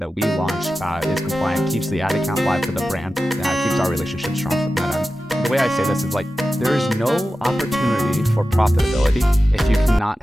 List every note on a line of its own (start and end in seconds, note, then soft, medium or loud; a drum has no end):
0.22 0.72 D#3 medium
0.22 0.72 G#3 medium
0.22 0.72 C4 medium
0.22 0.35 D#4 loud
0.22 0.72 G4 medium
0.22 shaker medium
0.48 0.62 F4 medium
0.48 finger snap medium
0.48 cross-stick medium
0.48 shaker medium
0.64 0.75 D#4 medium
0.64 shaker medium
0.76 shaker medium
1.02 1.23 D#3 medium
1.02 1.23 G#3 medium
1.02 1.23 C4 medium
1.02 1.16 D#4 medium
1.02 1.23 G4 medium
1.02 finger snap medium
1.02 cross-stick loud
1.02 shaker medium
1.17 finger snap medium
1.17 cross-stick medium
1.17 shaker medium
1.29 1.69 C4 medium
1.29 shaker medium
1.56 1.77 D#3 medium
1.56 1.77 G#3 medium
1.56 1.77 C4 medium
1.56 1.77 G4 medium
1.56 shaker medium
1.70 shaker medium
1.83 shaker medium
2.09 2.30 D#3 medium
2.09 2.30 G#3 medium
2.09 2.30 C4 medium
2.09 2.22 D#4 medium
2.09 2.30 G4 medium
2.09 finger snap medium
2.09 cross-stick medium
2.09 shaker medium
2.24 shaker medium
2.36 2.86 C#3 medium
2.36 2.86 G#3 medium
2.36 2.86 C4 medium
2.36 2.59 C4 medium
2.36 2.86 F4 loud
2.36 shaker medium
2.63 finger snap medium
2.63 cross-stick medium
2.63 shaker medium
2.78 2.89 A#3 medium
2.78 shaker medium
2.90 shaker medium
3.16 3.37 C#3 medium
3.16 3.37 G#3 medium
3.16 3.38 C4 medium
3.16 3.30 C4 medium
3.16 3.38 F4 medium
3.16 finger snap medium
3.16 cross-stick medium
3.16 shaker medium
3.31 finger snap medium
3.31 cross-stick medium
3.31 shaker medium
3.43 3.83 C#4 loud
3.43 shaker medium
3.70 3.91 C#3 medium
3.70 3.91 G#3 medium
3.70 3.91 C4 medium
3.70 3.91 F4 medium
3.70 shaker medium
3.85 shaker medium
3.97 shaker medium
4.23 4.44 C#3 medium
4.23 4.45 G3 medium
4.23 4.45 A#3 medium
4.23 4.45 D#4 medium
4.23 finger snap medium
4.23 cross-stick medium
4.23 shaker medium
4.38 shaker medium
4.50 5.00 C#3 medium
4.50 5.00 G3 medium
4.50 5.00 A#3 medium
4.50 5.00 D#4 medium
4.50 4.64 D#4 loud
4.50 shaker medium
4.77 4.90 F4 medium
4.77 finger snap medium
4.77 cross-stick medium
4.77 shaker medium
4.92 5.03 D#4 medium
4.92 shaker medium
5.04 shaker medium
5.31 5.52 C#3 medium
5.31 5.52 G3 medium
5.31 5.52 A#3 medium
5.31 5.52 D#4 medium
5.31 5.44 D#4 medium
5.31 finger snap medium
5.31 cross-stick medium
5.31 shaker medium
5.45 finger snap medium
5.45 cross-stick loud
5.45 shaker medium
5.58 5.97 C#4 loud
5.58 shaker medium
5.84 6.05 C#3 medium
5.84 6.05 G3 medium
5.84 6.05 A#3 medium
5.84 6.06 D#4 medium
5.84 shaker medium
5.99 shaker medium
6.11 shaker medium
6.38 6.59 C#3 medium
6.38 6.59 G3 medium
6.38 6.59 A#3 medium
6.38 6.59 D#4 medium
6.38 6.51 D#4 medium
6.38 finger snap medium
6.38 cross-stick medium
6.38 shaker medium
6.52 shaker medium
6.65 7.15 C#3 medium
6.65 7.15 G#3 medium
6.65 7.15 A#3 medium
6.65 6.88 C4 loud
6.65 7.15 F4 loud
6.65 shaker medium
6.91 finger snap medium
6.91 cross-stick medium
6.91 shaker medium
7.06 7.17 A#3 medium
7.06 shaker medium
7.18 shaker medium
7.45 7.66 C#3 medium
7.45 7.66 G#3 medium
7.45 7.66 A#3 medium
7.45 7.58 C4 medium
7.45 7.66 F4 medium
7.45 finger snap medium
7.45 cross-stick loud
7.45 shaker medium
7.59 finger snap medium
7.59 cross-stick medium
7.59 shaker medium
7.72 8.11 C#4 medium
7.72 high tom medium
7.72 shaker medium
7.87 high tom soft
7.99 8.20 C#3 medium
7.99 8.20 G#3 medium
7.99 8.20 A#3 medium
7.99 8.20 F4 medium
7.99 shaker medium
8.13 mid tom medium
8.13 shaker medium
8.26 mid tom medium
8.26 shaker medium
8.52 8.73 C#3 medium
8.52 8.73 G#3 medium
8.52 8.73 A#3 medium
8.52 8.73 F4 medium
8.52 floor tom medium
8.52 shaker medium
8.67 floor tom medium
8.67 shaker medium
8.79 9.13 G#1 loud
8.79 9.29 D#3 medium
8.79 9.29 G#3 medium
8.79 9.29 C4 medium
8.79 9.29 G4 loud
8.79 8.92 G4 loud
8.79 kick loud
8.79 crash loud
8.79 shaker medium
9.06 finger snap medium
9.06 cross-stick medium
9.06 shaker medium
9.21 9.52 G#1 loud
9.21 9.32 F4 medium
9.21 shaker medium
9.33 shaker medium
9.59 9.99 G1 medium
9.59 9.80 D#3 medium
9.59 9.80 G#3 medium
9.59 9.80 C4 medium
9.59 9.73 D#4 medium
9.59 9.81 G4 medium
9.59 finger snap medium
9.59 kick loud
9.59 cross-stick loud
9.59 clap loud
9.59 shaker medium
9.74 9.85 D#4 medium
9.74 finger snap medium
9.74 cross-stick loud
9.74 shaker medium
9.87 9.99 F4 medium
9.87 shaker medium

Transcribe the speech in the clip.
that we launch uh, is compliant, keeps the ad account live for the brand, uh, keeps our relationship strong with Meta. And the way I say this is like there is no opportunity for profitability if you cannot